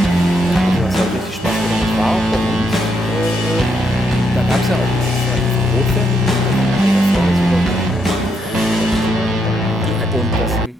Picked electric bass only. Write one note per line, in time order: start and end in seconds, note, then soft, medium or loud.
0.04 0.52 F1 loud
0.56 0.73 F#1 medium
0.75 1.16 B0 medium
1.45 3.56 A1 loud
3.60 6.48 B0 loud
6.51 6.75 C1 loud
6.77 7.12 G1 loud
7.15 7.63 F1 medium
7.66 7.84 F#1 medium
7.85 8.26 B0 medium
8.55 10.66 A1 loud